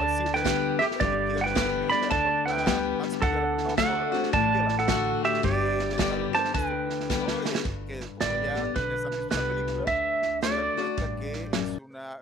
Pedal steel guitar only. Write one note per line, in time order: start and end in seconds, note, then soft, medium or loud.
0.00 0.32 D5 medium
0.00 0.31 A5 medium
0.34 0.78 B4 medium
0.34 0.77 G5 medium
0.79 0.87 G4 medium
0.79 0.85 E5 medium
1.00 1.39 G4 medium
1.00 1.42 D5 loud
1.41 1.46 F#5 medium
1.41 1.87 G5 medium
1.46 1.88 B4 medium
1.90 2.10 D5 medium
1.90 2.11 B5 medium
2.10 2.44 D5 medium
2.10 2.44 A5 loud
2.46 2.98 B4 medium
2.46 2.98 G5 medium
3.22 3.73 A4 medium
3.22 3.74 F#5 loud
3.78 4.30 A4 medium
3.78 4.29 F#5 medium
4.33 4.75 D5 medium
4.33 4.80 A5 loud
4.79 5.21 A4 medium
4.79 5.24 F#5 medium
5.25 5.43 G4 medium
5.25 5.43 E5 medium
5.44 6.30 G4 medium
5.44 6.30 D5 medium
6.35 6.53 C5 medium
6.35 6.53 A5 medium
6.54 7.41 B4 medium
6.54 7.41 G5 medium
8.21 8.78 D5 medium
8.76 9.30 B4 medium
9.31 9.88 B4 medium
9.87 10.39 E5 medium
10.43 11.78 D5 medium